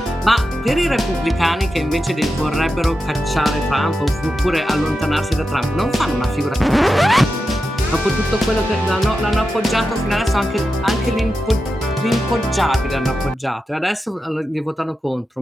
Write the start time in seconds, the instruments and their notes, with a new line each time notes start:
Already playing: analog synth pad G4 F5 G5
0.06 analog synth bass F1, synth arpeggio sound F4, tenor saxophone A4, closed hi-hat
0.21 synth arpeggio sound G3, closed hi-hat
0.37 analog synth bass F1, synth arpeggio sound G3, tenor saxophone G4, analog synth pad B5, kick, closed hi-hat
0.51 synth arpeggio sound C4, closed hi-hat
0.68 analog synth bass F1, tenor saxophone F4, synth arpeggio sound F4, closed hi-hat, mid tom
0.83 synth arpeggio sound G3, closed hi-hat
0.98 analog synth bass F1, synth arpeggio sound G3, snare, closed hi-hat
1.14 synth arpeggio sound C4, closed hi-hat
1.30 analog synth bass F2, synth arpeggio sound F4, kick
1.45 synth arpeggio sound G3, closed hi-hat
1.61 analog synth bass F1, synth arpeggio sound G3, kick, closed hi-hat
1.76 analog synth bass C2, synth arpeggio sound C4, closed hi-hat
1.91 analog synth bass F1, synth arpeggio sound F4, closed hi-hat
2.07 synth arpeggio sound G3, closed hi-hat, mid tom
2.22 analog synth bass F1, synth arpeggio sound G3, snare, closed hi-hat
2.38 synth arpeggio sound C4, closed hi-hat
2.53 analog synth bass F1, synth arpeggio sound F4, closed hi-hat
2.69 synth arpeggio sound G3, closed hi-hat
2.84 analog synth bass G1, synth arpeggio sound G3, tenor saxophone A4, analog synth pad B4 D5, kick, closed hi-hat
3.00 synth arpeggio sound B3, closed hi-hat
3.15 analog synth bass G1, synth arpeggio sound D4, closed hi-hat, mid tom
3.31 synth arpeggio sound G3, closed hi-hat
3.46 analog synth bass G1, synth arpeggio sound G3, snare, closed hi-hat
3.62 synth arpeggio sound B3, closed hi-hat
3.77 analog synth bass G2, synth arpeggio sound D4
3.93 synth arpeggio sound G3, closed hi-hat
4.08 analog synth bass G1, synth arpeggio sound G3, tenor saxophone G4, kick, closed hi-hat, mid tom
4.23 analog synth bass D2, synth arpeggio sound B3, closed hi-hat
4.39 analog synth bass G1, synth arpeggio sound D4, kick, closed hi-hat
4.54 synth arpeggio sound G3, closed hi-hat
4.69 analog synth bass G1, synth arpeggio sound G3, snare, closed hi-hat
4.85 synth arpeggio sound B3, closed hi-hat
5.01 analog synth bass G1, synth arpeggio sound D4, closed hi-hat
5.16 synth arpeggio sound G3, closed hi-hat
5.32 analog synth bass G1, synth arpeggio sound G3, tenor saxophone B3, kick, closed hi-hat
5.47 synth arpeggio sound B3, closed hi-hat
5.63 analog synth bass G1, synth arpeggio sound D4, closed hi-hat, mid tom
5.78 synth arpeggio sound G3, closed hi-hat
5.93 analog synth bass G1, synth arpeggio sound G3, snare, closed hi-hat
6.08 synth arpeggio sound B3, closed hi-hat
6.24 analog synth bass G2, synth arpeggio sound D4, kick, closed hi-hat
6.40 synth arpeggio sound G3, closed hi-hat
6.54 analog synth bass G1, synth arpeggio sound G3, kick, closed hi-hat
6.70 analog synth bass G1, synth arpeggio sound B3, closed hi-hat
6.86 analog synth bass G2, tenor saxophone D4, synth arpeggio sound D4, closed hi-hat
7.01 synth arpeggio sound G3, closed hi-hat, mid tom
7.17 analog synth bass G1, synth arpeggio sound G3, snare, closed hi-hat
7.33 synth arpeggio sound B3, closed hi-hat
7.47 analog synth bass G1, synth arpeggio sound D4, kick, snare, closed hi-hat
7.63 synth arpeggio sound G3, closed hi-hat, mid tom
7.78 analog synth bass F1, synth arpeggio sound G3, grand piano A3 F4 G4, tenor saxophone G4, analog synth pad G4 C5 G5 A5, kick, closed hi-hat, crash, downlifter
7.94 synth arpeggio sound A3, closed hi-hat
8.09 analog synth bass F1, synth arpeggio sound C4, closed hi-hat, mid tom
8.25 synth arpeggio sound G3, closed hi-hat
8.41 analog synth bass F1, synth arpeggio sound G3, tenor saxophone A4, snare, closed hi-hat
8.57 synth arpeggio sound A3, closed hi-hat
8.72 analog synth bass F2, synth arpeggio sound C4
8.87 synth arpeggio sound G3, closed hi-hat
9.02 analog synth bass F1, synth arpeggio sound G3, grand piano A3 F4 A4, tenor saxophone F4, kick, closed hi-hat, mid tom
9.18 analog synth bass C2, synth arpeggio sound A3, closed hi-hat
9.33 analog synth bass F1, synth arpeggio sound C4, kick, closed hi-hat
9.49 synth arpeggio sound G3, closed hi-hat
9.64 analog synth bass F1, synth arpeggio sound G3, tenor saxophone D4, snare, closed hi-hat
9.80 synth arpeggio sound A3, closed hi-hat
9.96 analog synth bass F1, synth arpeggio sound C4, tenor saxophone E4, closed hi-hat
10.11 synth arpeggio sound G3, closed hi-hat
10.27 analog synth bass C2, synth arpeggio sound G3, grand piano C4 E4 G4, analog synth pad E5 C6, kick, closed hi-hat
10.42 synth arpeggio sound C4, closed hi-hat
10.58 analog synth bass C2, synth arpeggio sound E4, closed hi-hat, mid tom
10.73 synth arpeggio sound G3, closed hi-hat
10.88 analog synth bass C2, synth arpeggio sound G3, snare, closed hi-hat
11.04 synth arpeggio sound C4, closed hi-hat
11.19 analog synth bass G1, synth arpeggio sound E4, kick
11.35 synth arpeggio sound G3, closed hi-hat
11.50 analog synth bass C2, synth arpeggio sound G3, grand piano C4 E4 A4, kick, closed hi-hat
11.65 analog synth bass G1, synth arpeggio sound C4, closed hi-hat
11.81 analog synth bass C2, tenor saxophone D4, synth arpeggio sound E4, closed hi-hat
11.97 synth arpeggio sound G3, closed hi-hat, mid tom
12.12 analog synth bass C2, synth arpeggio sound G3, snare, closed hi-hat
12.28 synth arpeggio sound C4, closed hi-hat
12.43 analog synth bass C2, synth arpeggio sound E4, closed hi-hat
12.59 synth arpeggio sound G3, closed hi-hat
12.74 analog synth bass F1, synth arpeggio sound G3, grand piano A3 F4 G4, tenor saxophone G4, analog synth pad G5 A5, kick, closed hi-hat
12.90 synth arpeggio sound A3, closed hi-hat
13.05 analog synth bass F1, synth arpeggio sound C4, closed hi-hat, mid tom
13.20 synth arpeggio sound G3, closed hi-hat